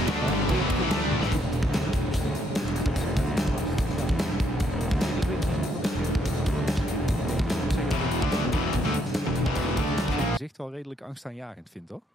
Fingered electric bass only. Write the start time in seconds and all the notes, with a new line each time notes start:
0.07 D2
0.28 G1
0.49 B1
0.59 E1
0.80 A1
0.89 D2
1.20 A1
1.32 E1
1.63 D2
1.82 E1
1.94 E1
2.15 E1
2.23 D2
2.64 E1
2.86 E1
3.17 D2
3.47 G1
3.58 E1
3.68 E1
3.78 A1
3.89 E1
4.09 E2
4.30 E1
4.40 B1
4.60 E1
4.91 D2
5.11 E1
5.22 E1
5.43 E1
5.52 D2
5.94 E1
6.15 E1
6.46 D2
6.77 G1
6.87 E1
6.99 E1
7.09 A1
7.18 E1
7.39 E2
7.61 E1
7.70 B1
7.91 E1
8.23 D2
8.44 E1
8.53 E1
8.73 E1
8.86 D2
9.27 E1
9.46 E1
9.77 D2
10.07 G1
10.20 A#1